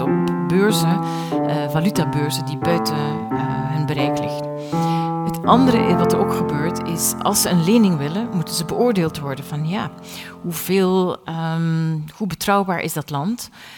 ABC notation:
X:1
M:4/4
L:1/8
Q:1/4=42
K:F
V:1 name="Grand piano"
C8 | [F,,C,A,CFA]8 |]
V:2 name="Grand piano" clef=bass
F, E, D, C, A,, C, D, E, | z8 |]